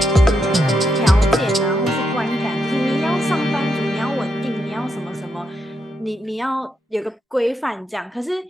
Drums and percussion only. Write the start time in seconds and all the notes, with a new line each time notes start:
0.02 shaker
0.09 shaker
0.15 kick, snare, shaker
0.27 snare, shaker
0.43 shaker
0.54 mid tom, shaker
0.69 shaker
0.81 shaker
0.95 shaker
1.07 kick, shaker
1.22 shaker
1.33 snare, shaker
1.49 shaker
1.55 shaker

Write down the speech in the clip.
嗯条件啊，或是观感，就是你要上班族，你要稳定，你要什么什么，你你要有个规范这样。可是